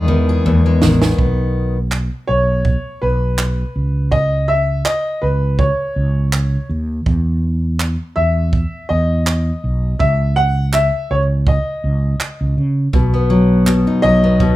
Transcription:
Already playing: E2 G#3 B3 G#4 E5
0.08 E2 D#3
0.29 G#4
0.46 D#2 E2
0.66 G#3
0.82 A1 D#3, snare
1.02 B3, snare
1.19 B1, kick
1.92 clap
2.27 B1 C#5
2.65 kick
3.02 B1 B4
3.38 clap
3.76 C#2
4.12 D#5, kick
4.48 E5
4.85 D#5, clap
5.22 C#2 B4
5.59 C#5, kick
5.96 C#2
6.33 clap
6.69 D#2
7.06 E2, kick
7.80 clap
8.16 E2 E5
8.53 kick
8.89 E2 D#5
9.27 clap
9.64 B1
9.99 C#2 E5, kick
10.36 F#5
10.73 E5, clap
11.11 C#2 C#5
11.47 D#5, kick
11.84 C#2
12.20 clap
12.41 C#2
12.57 C#3
12.93 B1 B2, kick
13.14 B3
13.30 F#3
13.66 B2, clap
13.87 D#4
14.02 B1 F#3 D#5
14.24 B3
14.40 B2, kick

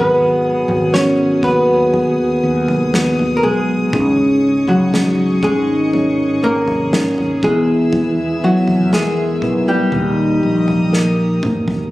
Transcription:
Already playing: G#1 G#2 D#3 F#3 B3 F#4 G#4 B4 F#5 G#5 D#6
0.68 G#1, floor tom
0.92 B3 C#4 F#4 A#4 C#5, snare
1.42 D#2 B3 F#4 G#4 B4, kick, floor tom
1.93 B3 F#4 G#4, floor tom
2.43 D#2
2.68 floor tom
2.93 B3 F#4 B4, snare
3.19 floor tom
3.37 A#4
3.43 B1 G#3 G#4
3.93 C#2 G#2 C#3 C#4 D#4 G#4 D#5 C#6, kick, floor tom
4.68 C#2 F#3 F#4, floor tom
4.93 C#4 D#4 G#4, snare
5.42 G#1 D#3 G#3 C#4 D#4 G#4, kick, floor tom
5.93 C#4 D#4 C#5, floor tom
6.43 G#1 A#3 A#4
6.68 floor tom
6.92 C#4 D#4 A#4, snare
7.18 floor tom
7.41 E2 B2 E3 G#3 B3 E4 G#4 E5 G#5 E6, kick
7.93 floor tom
8.44 F#3 F#4
8.67 E2, floor tom
8.93 G#3 B3 E4 G#4 A#4, snare
9.42 B1 B3 E4 B4, kick
9.68 G3 G4
9.91 D#2 A#2 D#3 A#3 D#4 G4 D#5 A#5 D#6, floor tom
10.43 A#1
10.68 floor tom
10.92 A#3 D#4 A#4, snare
11.43 E1, mid tom
11.68 floor tom

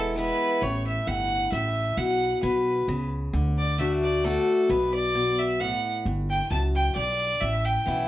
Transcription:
Already playing: E1 E2 E3 G#3 B3 E4 A4
0.16 E3 G#3 B3 E4 B4
0.61 A1 A2 C#5
0.87 E5
1.07 G1 G2 F#5
1.52 A1 A2 E5
1.97 B1 B2 F#5
2.43 B1 B2 B4
2.88 C#2 C#3
3.33 D2 D3
3.58 D5
3.78 D3 A3 D4 F#4 E5
4.03 D5
4.24 D3 A3 D4 F#4 A4
4.70 B1 B2 B4
4.94 D5
5.15 B2
5.39 E5
5.60 A2 F#5
6.05 G1 G2
6.29 G5
6.51 C#2 F#2 A5
6.75 G5
6.95 B1 G2 D5
7.40 A1 A2 E5
7.65 G5
7.86 B1 E3 B3 C#4 E4

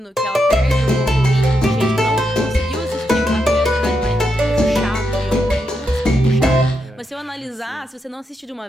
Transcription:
0.17 C5
0.35 D5
0.50 C2 C4 E5, high bongo, high conga, long guiro, maracas
0.69 C5, high bongo, high conga, claves, maracas
0.88 E4, high bongo, high conga, short guiro, maracas
1.06 C2 A4, high bongo, high conga, short guiro, maracas
1.24 G4, high bongo, high conga, long guiro, claves, maracas
1.43 C4, high conga, maracas
1.61 A1 G4, high bongo, low bongo, high conga, short guiro, maracas
1.80 E4 G4, high bongo, high conga, short guiro, maracas
1.98 A4, high bongo, high conga, long guiro, claves, maracas
2.17 C5, high bongo, high conga, maracas
2.36 A4, high bongo, high conga, short guiro, maracas
2.54 E2 C5, high bongo, high conga, short guiro, claves, maracas
2.73 high bongo, high conga, long guiro, maracas
2.92 A4, high conga, maracas
3.09 D2 E4 B4, high bongo, low bongo, high conga, short guiro, claves, maracas
3.27 C5, high bongo, high conga, short guiro, maracas
3.46 D4 D5, high bongo, high conga, long guiro, maracas
3.65 B4, high bongo, high conga, claves, maracas
3.83 F#4, high bongo, high conga, short guiro, maracas
4.02 A1, high bongo, high conga, short guiro, maracas
4.20 A4, high bongo, high conga, long guiro, claves, maracas
4.39 D4, high conga, maracas
4.57 G1, high bongo, low bongo, high conga, short guiro, maracas
4.75 G4 B4, high bongo, high conga, short guiro, maracas
4.94 high bongo, high conga, long guiro, claves, maracas
5.13 D5, high bongo, high conga, maracas
5.31 B4, high bongo, high conga, short guiro, maracas
5.50 D2 D5, high bongo, high conga, short guiro, claves, maracas
5.68 high bongo, high conga, long guiro, maracas
5.87 D2 B4, high conga, maracas
6.05 C2 G4, high bongo, low bongo, high conga, short guiro, claves, maracas
6.24 high bongo, high conga, short guiro, maracas
6.42 C2 C4 G4 C5 E5, low bongo, low conga, long guiro, claves, maracas

